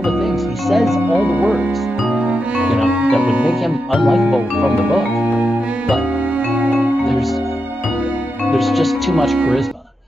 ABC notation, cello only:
X:1
M:7/8
L:1/16
Q:1/4=108
K:Dbmix
V:1 name="Cello"
G,4 G,4 A,6 | ^A,3 =B,3 D2 B,4 z2 | A,4 A,4 B,4 C2 | D12 z2 |
C4 C4 D6 |]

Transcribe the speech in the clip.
the things. He says all the words, you know, that would make him unlikable from the book, but there's there's just too much charisma.